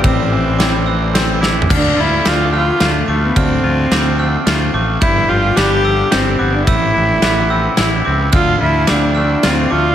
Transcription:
<<
  \new Staff \with { instrumentName = "Glockenspiel" } { \time 3/4 \key d \dorian \tempo 4 = 108 e'''4 d'''8 e'''4 d'''8 | f'''4 d'''8 f'''4 d'''8 | f'''4 d'''8 f'''4 d'''8 | g'''4 d'''8 e'''4 d'''8 |
e'''4 d'''8 e'''4 d'''8 | f'''4 d'''8 f'''4 d'''8 | }
  \new Staff \with { instrumentName = "Ambient pad" } { \time 3/4 \key d \dorian <a' c'' e'' b''>2. | r2. | r2. | r2. |
r2. | <a' d'' f'' c'''>2. | }
  \new Staff \with { instrumentName = "Cello" } { \time 3/4 \key d \dorian c'2 r4 | d'8 e'8 f'8 f'8 a8. b16 | c'2 r4 | e'8 f'8 g'4 c'8. d'16 |
e'2 r4 | f'8 e'8 d'4 c'8 f'8 | }
  \new Staff \with { instrumentName = "Clean electric guitar" } { \time 3/4 \key d \dorian a,8 e8 c'8 e8 c'8 e'8 | d8 f'8 c'8 a8 f'8 a8 | d8 f'8 c'8 a8 f'8 a8 | g,8 g'8 d'4 g'8 b8 |
a,8 e'8 b8 c'8 e'8 c'8 | d8 f'8 c'8 a8 f'8 a8 | }
  \new Staff \with { instrumentName = "Fingered electric bass" } { \clef bass \time 3/4 \key d \dorian a,,2. | d,8 d,8 d,4 d,8 d,8 | d,8 d,8 d,4 d,8 a,,8 | g,,8 g,,8 g,,4 g,,8 g,,8 |
a,,8 a,,8 a,,4 a,,8 cis,8 | d,8 d,8 d,4 d,8 d,8 | }
  \new DrumStaff \with { instrumentName = "Drums" } \drummode { \time 3/4 <bd cymr>4 <cymr sn>4 \tuplet 3/2 { <cymr sn>16 r16 r16 sn16 r16 tomfh16 } | <cymc bd>4 <cymr sn>4 <cymr sn>4 | <bd cymr>4 <cymr sn>4 <cymr sn>4 | <bd cymr>4 <cymr sn>4 <cymr sn>4 |
<bd cymr>4 <cymr sn>4 <cymr sn>4 | <bd cymr>4 <cymr sn>4 <cymr sn>4 | }
>>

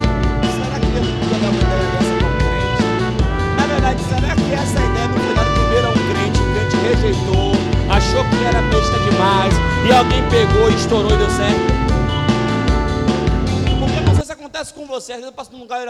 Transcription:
<<
  \new Staff \with { instrumentName = "Trumpet" } { \time 4/4 \key b \phrygian \tempo 4 = 152 d'2. r4 | fis'4 a'8 b'4. a'8 fis'8 | g'2 r2 | g'4 b'8 d''4. b'8 g'8 |
b'2 r2 | a'4 b'4 d''4 d''4 | b'4 a'4 g'4. r8 | fis'4 a'4 d'2~ |
d'2. r4 | }
  \new Staff \with { instrumentName = "Clean electric guitar" } { \time 4/4 \key b \phrygian <a d' fis'>8 a8 fis'8 c'16 d'16 a8 fis'8 a8 d'8 | a8 a8 d'8 a8 d'8 fis'8 d'8 a8 | e8 b8 d'8 b8 c'16 d'16 g'8 d'8 b8 | b8 b8 c'16 d'16 b8 d'8 fis'8 d'8 b8 |
b8 b8 d'8 b8 d'8 fis'8 d'8 b8 | a8 a8 d'8 a8 d'8 fis'8 d'8 a8 | e8 b8 d'8 b8 d'8 g'8 d'8 a8 | a8 a8 c'8 a8 c'8 e'16 fis'16 c'8 a8 |
a8 a8 c'8 a8 c'8 fis'8 c'8 a8 | }
  \new Staff \with { instrumentName = "Steel-string acoustic guitar" } { \time 4/4 \key b \phrygian <b, fis a d' fis'>8 <a d' fis'>8 <fis a d' fis'>8 <a d' fis'>8 <b, fis a d' fis'>8 <a d' fis'>8 <fis a d' fis'>8 <a d' fis'>8 | <b, fis a d' fis'>8 <a d' fis'>8 <b, fis a d' fis'>8 <a d' fis'>8 <fis a d' fis'>8 <a d' fis'>8 <b, fis a d' fis'>8 <a d' fis'>8 | <e b d' g'>8 <b d' g'>8 <e b d' g'>8 <b d' g'>8 <e b d' g'>8 <b d' g'>8 <e b d' g'>8 <b d' fis'>8 | <g b d' fis'>8 <b d' fis'>8 <g b d' fis'>8 <b d' fis'>8 <g b d' fis'>8 <b d' fis'>8 <g b d' fis'>8 <b d' fis'>8 |
<g b d' fis'>8 <b d' fis'>8 <g b d' fis'>8 <b d' fis'>8 <g b d' fis'>8 <b d' fis'>8 <g b d' fis'>8 <b d' fis'>8 | <b, fis a d' fis'>8 <a d' fis'>8 <b, fis a d' fis'>8 <a d' fis'>8 <fis a d' fis'>8 <a d' fis'>8 <b, fis a d' fis'>8 <a d' fis'>8 | <e b d' g'>8 <b d' g'>8 <e b d' g'>8 <b d' g'>8 <e b d' g'>8 <b d' g'>8 <e b d' g'>8 <a c' fis'>8 | <d a c' fis'>8 <a c' fis'>8 <d a c' fis'>8 <a c' fis'>8 <d a c' fis'>8 <a c'>8 <d a c' fis'>8 <a c' fis'>8 |
<d a c' fis'>8 <a c' fis'>8 <d a c' fis'>8 <a c' fis'>8 <d a c' fis'>8 <a c' fis'>8 <d a c' fis'>8 <a c' fis'>8 | }
  \new Staff \with { instrumentName = "Picked electric bass" } { \clef bass \time 4/4 \key b \phrygian b,,4. c,8 d,8 b,,8 a,,8 b,,8 | b,,4. c,8 d,8 b,,8 a,,8 b,,8 | e,4. fis,8 g,8 e,8 d,8 g,,8~ | g,,4. g,,8 a,,8 b,,8 g,,8 fis,,8 |
g,,4. a,,8 b,,8 g,,8 fis,,8 g,,8 | b,,4. c,8 d,8 b,,8 a,,8 b,,8 | e,,2 fis,,8 g,,8 e,,8 d,8~ | d,4. b,,8 c,8 d,8 b,,8 a,,8 |
d,4. e,8 fis,8 d,8 c,8 d,8 | }
  \new DrumStaff \with { instrumentName = "Drums" } \drummode { \time 4/4 <hh bd>8 <hh bd>8 <hh sn>8 hh8 <bd sn>8 sn8 sn16 sn16 sn16 sn16 | <cymc bd>8 hh8 <hh sn>8 <hh bd>8 <hh bd>8 hh8 <hh sn>8 hh8 | <hh bd>8 hh8 <hh sn>8 <hh bd>8 hh8 <hh bd>8 <hh sn>8 hh8 | <hh bd>8 hh8 <hh sn>8 <hh bd>8 <hh bd>8 hh8 <hh sn>8 hh8 |
<hh bd>8 hh8 <hh sn>8 <hh bd>8 hh8 <hh bd>8 <hh sn>8 <hho bd>8 | <hh bd>8 hh8 <hh sn>8 <hh bd>8 <hh bd>8 hh8 <hh sn>8 hh8 | <hh bd>8 hh8 <hh sn>8 <hh bd>8 hh8 <hh bd>8 <hh sn>8 hh8 | <hh bd>8 hh8 <hh sn>8 <hh bd>8 <hh bd>8 hh8 <hh sn>8 hh8 |
<hh bd>8 hh8 <hh sn>8 <hh bd>8 hh8 <hh bd>8 sn8 toml16 tomfh16 | }
>>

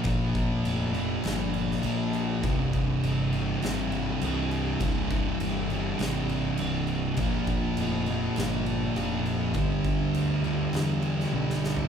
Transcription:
<<
  \new Staff \with { instrumentName = "Distorted electric guitar" } { \clef bass \time 4/4 \key bes \mixolydian \tempo 4 = 101 <bes, f bes>4. <bes, f bes>4. <bes, f bes>4 | <c, g, c>4. <c, g, c>4. <c, g, c>4 | <c, g, c>4. <c, g, c>4. <c, g, c>4 | <bes, f bes>4. <bes, f bes>4. <bes, f bes>4 |
<g, d g>4. <g, d g>4. <g, d g>4 | }
  \new Staff \with { instrumentName = "Distorted electric guitar" } { \clef bass \time 4/4 \key bes \mixolydian <bes, f bes>2 <bes, f bes>2 | <c, g, c>2 <c, g, c>2 | <c, g, c>2 <c, g, c>2 | <bes, f bes>2 <bes, f bes>2 |
<g, d g>2 <g, d g>2 | }
  \new Staff \with { instrumentName = "Fingered electric bass" } { \clef bass \time 4/4 \key bes \mixolydian bes,,4 f,,4 g,,4 bes,,4 | c,,4 g,,4 aes,,4 c,4 | c,,4 g,,4 aes,,4 c,,4 | bes,,4 f,,4 g,,4 f,,4 |
g,,4 d,4 e,4 b,,4 | }
  \new DrumStaff \with { instrumentName = "Drums" } \drummode { \time 4/4 <cymc bd>8 <cymc bd>8 cymc8 cymc8 <cymc sn>8 cymc16 sn16 cymc8 cymc8 | <cymc bd>8 <cymc bd>8 cymc8 cymc8 <cymc sn>8 cymc8 cymc8 cymc8 | <cymc bd>8 <cymc bd>8 cymc8 cymc8 <cymc sn>8 cymc8 cymc8 cymc8 | <cymc bd>8 <cymc bd>8 cymc8 cymc8 <cymc sn>8 cymc8 cymc8 cymc8 |
<cymc bd>8 <cymc bd>8 cymc8 cymc8 <cymc sn>8 cymc16 sn16 tommh16 sn16 sn16 tomfh16 | }
>>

